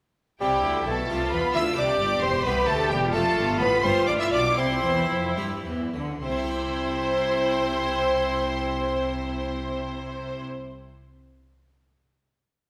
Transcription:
0.41 C2 C3 G3 C4 E4 G4 G5
0.64 D2 D3
0.86 B1 B2 A3 A4 A5
1.09 C2 C3 D4 F4 G4
1.31 E2 E3 B3 B4 B5
1.54 D2 D3 E4 E5 E6
1.77 C2 C3 D4 G4 D5 D6
2.00 G1 G2
2.23 E1 E2 C4 C5 C6
2.45 C2 B3 C4 E4 G4 B4 B5
2.67 D2 A3 A4 A5
2.89 E1 E2 G3 G4 G5
3.13 F1 F2 A3 D4 F4 A4 A5
3.36 G1 G2
3.59 A1 A2 B3 B4 B5
3.83 G1 G2 B3 C4 F4 G4 C5 C6
4.07 A1 A2 D4 D5 D6
4.20 E4 E5 E6
4.32 B1 B2 D4 D5 D6
4.57 C2 C3 C4 E4 C5 C6
4.84 E2 E3
5.10 F2 F3
5.37 G2 G3 C4 E4 G4
5.65 E2 E3
5.94 D2 D3
6.22 C2 C3 C4 E4 C5 C6
6.30 C4
6.37 E4
6.44 G4
6.51 E5

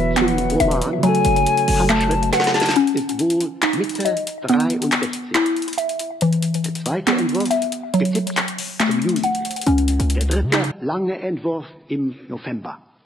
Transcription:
Already playing: E1 E3 F#3 B3 E4 F#4 B4 E5
0.17 B3 F#5, clap, closed hi-hat
0.28 closed hi-hat
0.38 closed hi-hat
0.50 closed hi-hat
0.60 E1 E5, closed hi-hat
0.71 closed hi-hat
0.82 closed hi-hat
0.98 C#3 F#3
1.03 F#3 A3 C#4 F#4 A4 G#5, closed hi-hat
1.09 A4
1.15 closed hi-hat
1.25 F#1, closed hi-hat
1.36 closed hi-hat
1.46 closed hi-hat
1.57 closed hi-hat
1.68 F#1, open hi-hat
1.89 A3 A5, clap, closed hi-hat
2.01 closed hi-hat
2.11 closed hi-hat
2.23 closed hi-hat
2.32 F#5, snare, closed hi-hat
2.40 snare
2.44 snare, closed hi-hat
2.54 A5, snare, closed hi-hat
2.60 snare, closed hi-hat
2.66 snare, closed hi-hat
2.71 closed hi-hat
2.76 C#4, closed hi-hat
2.87 closed hi-hat
2.97 closed hi-hat
3.09 closed hi-hat
3.19 closed hi-hat
3.30 closed hi-hat
3.41 closed hi-hat
3.62 D#4, clap, closed hi-hat
3.73 closed hi-hat
3.84 closed hi-hat
3.89 closed hi-hat
3.95 closed hi-hat
4.00 closed hi-hat
4.05 D#5, closed hi-hat
4.17 closed hi-hat
4.27 closed hi-hat
4.49 B3, closed hi-hat
4.60 closed hi-hat
4.70 closed hi-hat
4.82 closed hi-hat
4.92 clap, closed hi-hat
5.03 closed hi-hat
5.13 closed hi-hat
5.35 E4, clap, closed hi-hat
5.46 closed hi-hat
5.56 closed hi-hat
5.62 closed hi-hat
5.68 closed hi-hat
5.73 closed hi-hat
5.78 E5, closed hi-hat
5.89 closed hi-hat
5.99 closed hi-hat
6.21 E3, closed hi-hat
6.33 closed hi-hat
6.42 closed hi-hat
6.54 closed hi-hat
6.64 closed hi-hat
6.75 closed hi-hat
6.86 closed hi-hat
7.07 B3, clap, closed hi-hat
7.18 closed hi-hat
7.29 closed hi-hat
7.35 closed hi-hat
7.40 closed hi-hat
7.46 closed hi-hat
7.50 E5, closed hi-hat
7.62 closed hi-hat
7.72 closed hi-hat
7.94 F#3, closed hi-hat
8.05 closed hi-hat
8.15 closed hi-hat
8.27 closed hi-hat
8.37 clap, closed hi-hat
8.48 closed hi-hat
8.58 open hi-hat
8.80 A3, clap, closed hi-hat
8.91 closed hi-hat
9.02 closed hi-hat
9.09 closed hi-hat
9.16 closed hi-hat
9.23 F#5, closed hi-hat
9.35 closed hi-hat
9.45 closed hi-hat
9.51 closed hi-hat
9.56 closed hi-hat
9.61 closed hi-hat
9.66 C#2 C#4, closed hi-hat
9.78 closed hi-hat
9.88 closed hi-hat
9.99 C#2, closed hi-hat
10.10 closed hi-hat
10.21 closed hi-hat
10.31 closed hi-hat
10.43 C#3
10.53 D#4, clap, closed hi-hat
10.64 closed hi-hat

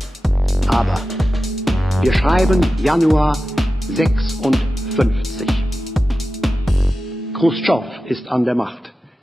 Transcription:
Already playing: A3 F#4 G#4
0.01 snare, open hi-hat
0.15 closed hi-hat
0.24 F#1, kick, closed hi-hat, shaker
0.48 open hi-hat, shaker
0.62 snare, closed hi-hat
0.72 F#2, kick, snare, closed hi-hat
0.86 snare
0.96 snare, open hi-hat, shaker
1.10 snare, closed hi-hat, shaker
1.19 kick, snare, closed hi-hat, shaker
1.33 snare, shaker
1.43 open hi-hat, shaker
1.58 closed hi-hat
1.67 F#2, kick, snare, closed hi-hat
1.91 open hi-hat, shaker
2.05 E1, closed hi-hat
2.15 kick, closed hi-hat, shaker
2.29 F#1, snare
2.38 open hi-hat, shaker
2.53 closed hi-hat
2.62 kick, snare, closed hi-hat, shaker
2.77 closed hi-hat
2.86 snare, open hi-hat, shaker
3.01 snare, closed hi-hat
3.10 E4, kick, closed hi-hat
3.34 open hi-hat
3.48 closed hi-hat
3.58 kick, snare, closed hi-hat
3.82 open hi-hat
3.96 closed hi-hat
4.06 kick, closed hi-hat
4.29 open hi-hat
4.43 snare, closed hi-hat
4.53 kick, snare, closed hi-hat
4.77 open hi-hat
4.91 closed hi-hat
5.01 kick, closed hi-hat
5.25 open hi-hat
5.39 closed hi-hat
5.48 kick, snare, closed hi-hat
5.72 open hi-hat
5.87 closed hi-hat
5.96 kick, closed hi-hat
6.10 snare
6.20 open hi-hat
6.34 closed hi-hat
6.44 kick, snare, closed hi-hat
6.68 F#1, kick, crash

